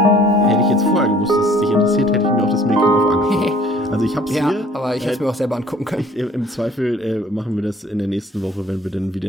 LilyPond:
\new Staff \with { instrumentName = "Handbells" } { \time 3/4 \key aes \major \tempo 4 = 59 << { aes''2~ aes''8 r8 | <c' ees' aes' c'''>2.~ | <c' ees' aes' c'''>2. | } \\ { aes8 c'8 ees'8 aes'8 aes8 c'8 | r2. | r2. | } >> }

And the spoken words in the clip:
hätte ich jetzt vorher gewusst, dass es dich interessiert, hätte ich mir auch das Making-of angeguckt. Also ich hab's ja, hier. aber ich hätte es äh, mir auch selber angucken können. Im, Im, Zweifel äh, machen wir das in der nächsten Woche, wenn wir dann wieder